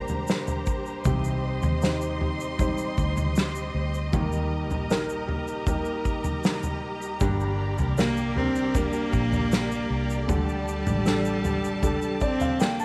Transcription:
Already playing: fingered electric bass F1, grand piano D3 D4 G4 A#4, nylon-string guitar G3 A#3 D4 G4, string section G4 A#4 C5 A#5
0.08 floor tom, shaker
0.27 nylon-string guitar G3 A#3 D4 G4, snare, shaker
0.47 floor tom, shaker
0.66 kick, shaker
0.86 shaker
1.04 fingered electric bass C2, nylon-string guitar C3 G3 C4 D#4 G4, grand piano C3, string section D#5 C6, kick, floor tom, shaker
1.24 shaker
1.62 fingered electric bass D#2, floor tom, shaker
1.82 grand piano D#4 G4 C5, snare, shaker
2.01 shaker
2.20 nylon-string guitar C4 D#4 G4, floor tom
2.40 shaker
2.58 nylon-string guitar G3 C4 D#4 G4, grand piano D#4 G4 C5, kick, floor tom, shaker
2.78 shaker
2.97 fingered electric bass D2, kick, shaker
3.17 floor tom, shaker
3.35 nylon-string guitar G3 C4 D#4 G4, snare, shaker
3.55 shaker
3.74 fingered electric bass D2
3.94 shaker
4.12 fingered electric bass D#2, nylon-string guitar D#3 G3 A#3 D#4 G4, grand piano D#3, string section G4 A#4 A#5, kick, floor tom, shaker
4.32 shaker
4.70 fingered electric bass A#1, floor tom, shaker
4.90 grand piano D#4 G4 A#4, snare, shaker
5.09 shaker
5.27 nylon-string guitar A#3 D#4 G4, floor tom
5.47 shaker
5.66 nylon-string guitar G3 A#3 D#4 G4, grand piano D#4 G4 A#4, kick, floor tom, shaker
5.85 shaker
6.05 kick, shaker
6.24 floor tom, shaker
6.43 nylon-string guitar G3 A#3 D#4 G4, snare, shaker
6.63 floor tom, shaker
7.02 shaker
7.20 fingered electric bass G1, nylon-string guitar G2 D3 G3 A#3 D4 G4, grand piano G3, string section A#4 D5, kick, floor tom, shaker
7.40 shaker
7.78 fingered electric bass C2, floor tom, shaker
7.97 cello A#3, grand piano D4 G4 A#4, snare, shaker
8.17 shaker
8.35 nylon-string guitar G3 A#3 D4 G4, cello C4, floor tom
8.55 shaker
8.74 nylon-string guitar G3 A#3 D4 G4, cello A#3, grand piano D4 G4 A#4, kick, floor tom, shaker
8.93 shaker
9.13 fingered electric bass A#1, kick, shaker
9.32 floor tom, shaker
9.50 nylon-string guitar G3 A#3 D4 G4, snare, shaker
9.72 shaker
9.90 fingered electric bass C2
10.10 shaker
10.28 fingered electric bass D2, grand piano D3, nylon-string guitar D3 G3 D4 G4 A4, cello G3, string section A4 A5, kick, floor tom, shaker
10.49 shaker
10.68 shaker
10.86 fingered electric bass A1, floor tom, shaker
11.05 grand piano D4 G4 A4, snare, shaker
11.25 shaker
11.43 nylon-string guitar D4 G4 A4, floor tom, shaker
11.64 shaker
11.82 nylon-string guitar G3 D4 G4 A4, grand piano D4 G4 A4, kick, floor tom, shaker
12.02 shaker
12.21 cello C4, grand piano D5, kick, shaker
12.40 grand piano F5, floor tom, shaker
12.59 nylon-string guitar G3 D4 G4 A4, cello A#3, grand piano G5, snare, shaker
12.79 grand piano A5, shaker

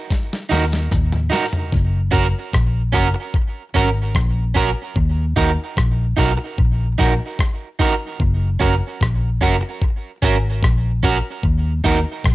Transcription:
0.10 kick, snare, closed hi-hat
0.33 snare
0.49 fingered electric bass D#2, clean electric guitar D#4 F#4 A#4, snare, open hi-hat
0.72 snare, closed hi-hat
0.92 fingered electric bass D#2, kick, closed hi-hat, mid tom
1.12 mid tom
1.30 clean electric guitar D#4 F#4 A#4, snare, open hi-hat
1.53 closed hi-hat, floor tom
1.72 fingered electric bass F#1, kick
2.11 fingered electric bass F#1, clean electric guitar C#4 F#4 A#4, kick, closed hi-hat
2.53 fingered electric bass A#1, kick, cross-stick
2.92 fingered electric bass F#1, clean electric guitar C#4 F#4 A#4, kick, cross-stick, closed hi-hat
3.14 muted clean electric guitar stroke
3.34 kick
3.74 fingered electric bass G#1, clean electric guitar C#4 F#4 A#4, kick, closed hi-hat
4.15 fingered electric bass A#1, kick, cross-stick
4.54 clean electric guitar C#4 F#4 A#4, kick, closed hi-hat
4.96 fingered electric bass D#2, kick
5.36 fingered electric bass D#2, clean electric guitar D#4 F#4 A#4, kick, closed hi-hat
5.77 fingered electric bass A#1, kick, cross-stick
6.17 fingered electric bass B1, clean electric guitar D#4 F#4 A#4, kick, closed hi-hat
6.37 muted clean electric guitar stroke
6.58 fingered electric bass A#1, kick
6.98 fingered electric bass A#1, clean electric guitar D#4 F#4 A#4, kick, closed hi-hat
7.39 kick, cross-stick
7.79 clean electric guitar D#4 F#4 A#4, kick, closed hi-hat
8.20 fingered electric bass F#1, kick
8.60 fingered electric bass F#1, clean electric guitar C#4 F#4 A#4, kick, closed hi-hat
9.01 fingered electric bass A#1, kick, cross-stick
9.41 fingered electric bass F#1, clean electric guitar C#4 F#4 A#4, kick, cross-stick, closed hi-hat
9.61 muted clean electric guitar stroke
9.82 kick
10.22 fingered electric bass G#1, clean electric guitar C#4 F#4 A#4, kick, closed hi-hat
10.63 fingered electric bass A#1, kick, cross-stick
11.03 clean electric guitar C#4 F#4 A#4, kick, closed hi-hat
11.43 fingered electric bass D#2, kick
11.84 fingered electric bass D#2, clean electric guitar D#4 F#4 A#4, kick, closed hi-hat
12.24 fingered electric bass A#1, kick, cross-stick

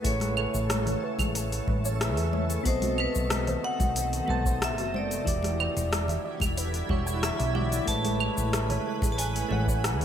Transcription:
Already playing: ambient pad C#3 A3, synth keys A3 E4 G#4 B4 F#5
0.03 fretless electric bass A1, synth keys A3 E4 G#4 B4, vibraphone C#5, kick, open hi-hat, shaker
0.07 synth keys C#5
0.20 synth pluck G#4, cross-stick, open hi-hat, high conga, shaker
0.37 synth pluck A4, claves
0.54 fretless electric bass A1, shaker
0.70 synth pluck B4, cross-stick, open hi-hat, high conga, shaker
0.86 synth pluck C#5, open hi-hat, low conga, shaker
1.03 synth pluck B4
1.19 fretless electric bass A1, synth pluck G#4, kick, open hi-hat, high conga, claves, shaker
1.35 synth pluck A4, open hi-hat, shaker
1.52 open hi-hat, shaker
1.67 fretless electric bass A1, synth pluck B4, kick, high conga
1.85 synth pluck C#5, shaker
2.00 synth keys A3 E4 G#4 B4 E5, cross-stick, open hi-hat, shaker
2.17 fretless electric bass E2, synth pluck G#4, open hi-hat, shaker
2.33 synth pluck C#5, high conga
2.50 open hi-hat, shaker
2.63 fretless electric bass B1, ambient pad C3 D#3, synth keys B3 C4 F#4 A4, vibraphone C5, kick, open hi-hat, shaker
2.68 synth keys D#5
2.82 synth pluck F#4, open hi-hat, high conga, shaker
2.98 synth pluck A4, vibraphone B4, claves
3.15 fretless electric bass B1, shaker
3.30 synth pluck B4, cross-stick, open hi-hat, high conga, shaker
3.47 synth pluck C5, open hi-hat, low conga, shaker
3.63 synth pluck B4, vibraphone F#5
3.80 fretless electric bass B1, synth pluck F#4, kick, open hi-hat, high conga, shaker
3.96 synth pluck A4, open hi-hat, shaker
4.13 open hi-hat, shaker
4.26 fretless electric bass B1, synth keys B3 F#4 A4 C5, synth pluck B4, high conga
4.30 synth keys A5
4.45 synth pluck C5, kick, shaker
4.62 vibraphone E5, cross-stick, open hi-hat, shaker
4.78 fretless electric bass F#1, synth pluck F#4, open hi-hat, shaker
4.94 synth pluck C5, vibraphone D5, high conga
5.11 open hi-hat, shaker
5.24 fretless electric bass E1, ambient pad D3 G3 E4, synth keys E3 E4 F#4 G4 D5, kick, open hi-hat, shaker
5.43 synth pluck G4, cross-stick, open hi-hat, high conga, shaker
5.60 synth pluck B4, claves
5.76 fretless electric bass E1, open hi-hat, shaker
5.92 synth pluck D5, cross-stick, open hi-hat, high conga, shaker
6.08 synth pluck E5, open hi-hat, low conga, shaker
6.25 synth pluck D5
6.40 fretless electric bass E1, synth pluck G4, kick, open hi-hat, high conga, claves, shaker
6.57 synth pluck B4, open hi-hat, shaker
6.74 open hi-hat, shaker
6.89 fretless electric bass E1, synth keys E3 E4 F#4 G4 C#5, synth pluck G4, kick, high conga
7.06 synth pluck G5, shaker
7.23 vibraphone E5, cross-stick, open hi-hat, shaker
7.39 fretless electric bass B1, synth pluck E5, open hi-hat, shaker
7.54 synth keys E3 E4 F#4 G4 D5, synth pluck E5, high conga
7.72 synth pluck D5, open hi-hat, shaker
7.86 fretless electric bass A1, ambient pad C#3 E3 B4, synth keys G#3 A3 E4 B4, vibraphone A5, kick, open hi-hat, shaker
7.90 synth keys C#5
8.04 synth pluck G#4, open hi-hat, high conga, shaker
8.20 synth pluck A4, claves
8.37 fretless electric bass A1, shaker
8.52 synth pluck B4, cross-stick, open hi-hat, high conga, shaker
8.69 synth pluck C#5, open hi-hat, low conga, shaker
8.86 synth pluck B4
9.02 fretless electric bass A1, synth pluck G#4, kick, open hi-hat, high conga, shaker
9.12 vibraphone A5
9.18 synth pluck A4, vibraphone G#5, open hi-hat, shaker
9.36 open hi-hat, shaker
9.49 fretless electric bass A1, synth keys A3 E4 G#4 B4 F#5, synth pluck C#5, high conga
9.67 synth pluck C#5, kick, shaker
9.84 cross-stick, open hi-hat, shaker
10.00 fretless electric bass E2, synth pluck G#4, open hi-hat, shaker

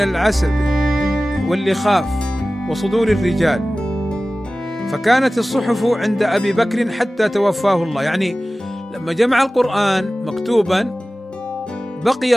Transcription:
Already playing: upright bass B1, steel-string acoustic guitar B2 G3 B3 A4
0.00 steel-string acoustic guitar D4
0.32 upright bass C2, steel-string acoustic guitar C3, cello D4
0.66 steel-string acoustic guitar C4
1.00 upright bass C2, steel-string acoustic guitar G3
1.34 steel-string acoustic guitar G2, upright bass G2, cello C4
1.71 cello B3, steel-string acoustic guitar G4
1.99 cello B3
2.04 upright bass C2, cello C4, steel-string acoustic guitar D4
2.21 steel-string acoustic guitar E4
2.38 upright bass G1, steel-string acoustic guitar G2, cello B3
2.73 steel-string acoustic guitar B3
3.08 upright bass G1, steel-string acoustic guitar G3, french horn G3
3.41 upright bass D2, steel-string acoustic guitar D3, french horn A3
3.77 french horn G3, steel-string acoustic guitar A4
4.11 upright bass B1, steel-string acoustic guitar D4
4.45 steel-string acoustic guitar C3 B3, cello E4
4.79 steel-string acoustic guitar G3
5.14 cello B3, steel-string acoustic guitar E4
5.50 steel-string acoustic guitar C3 A3 C4 E4 A4, cello C4
5.85 steel-string acoustic guitar A3
6.15 cello C4 D4, steel-string acoustic guitar D4
6.37 steel-string acoustic guitar E4
6.53 steel-string acoustic guitar F3, cello A3
6.87 cello B3, steel-string acoustic guitar F4
7.22 cello C4, steel-string acoustic guitar C5
7.56 steel-string acoustic guitar D3 C5, cello C4
7.91 steel-string acoustic guitar A3
8.27 steel-string acoustic guitar F#4
8.59 steel-string acoustic guitar G2 B4
8.95 steel-string acoustic guitar B3
9.29 steel-string acoustic guitar G4
9.63 steel-string acoustic guitar D3 C5
9.96 steel-string acoustic guitar A3
10.31 steel-string acoustic guitar F#4
10.65 steel-string acoustic guitar G2 C5
11.00 steel-string acoustic guitar C4
11.32 steel-string acoustic guitar G4
11.67 steel-string acoustic guitar G2 B3 D4 A4 B4
12.01 steel-string acoustic guitar B3

